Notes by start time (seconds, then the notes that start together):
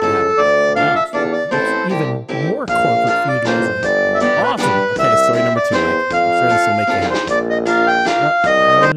0.02 C#2 C#4 E4 A4
0.38 D2 D5
0.76 D4 F4 A4 F5
0.95 E5
1.13 E2 D4 F4 A4 D5
1.33 D5
1.51 A1 C4 E4 A4 C5
1.89 C2 C4 E4 G4
2.29 A1 C4 E4 G4
2.68 A#1 F5, kick, closed hi-hat
3.07 A#3 D4 F4 F5, closed hi-hat
3.28 D5
3.45 A1 A#3 D4 F4 C5, snare, closed hi-hat
3.83 G1 D5, kick, closed hi-hat
4.15 E5
4.20 B3 D4 G4 D5, closed hi-hat
4.43 B4
4.57 G2 B3 D4 G4, snare, closed hi-hat
4.62 B4
4.96 C2 E5, kick, closed hi-hat
5.33 C4 E4 G4 E5, closed hi-hat
5.56 D5
5.72 E2 C4 E4 G4 C5, snare, closed hi-hat
6.11 F2 F5, kick, closed hi-hat
6.49 C4 F4 A4, closed hi-hat
6.87 C2 C4 F4 A4, snare
7.01 snare
7.11 C5, snare
7.27 A#1 D5, kick, closed hi-hat
7.50 D#5
7.66 D4 F4 A#4 F5, closed hi-hat
7.87 G5
8.05 D4 F4 A#4 F5, snare, closed hi-hat
8.44 C2 D#5, kick, closed hi-hat
8.82 C4 D#4 G4 C5, closed hi-hat